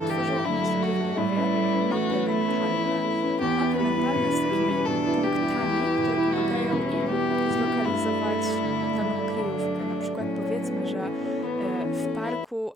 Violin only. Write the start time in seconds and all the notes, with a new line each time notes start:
Already playing: A4
0.10 G4
0.45 E4
0.82 F#4
1.18 E4
1.91 F#4
2.27 E4
3.40 G4
3.76 B4
4.85 A4
5.24 G4
6.33 F#4
6.70 E4
7.09 G4
7.84 E4
9.38 D4
10.18 C#4
11.01 C#4
11.43 B3
11.83 C#4
12.24 E4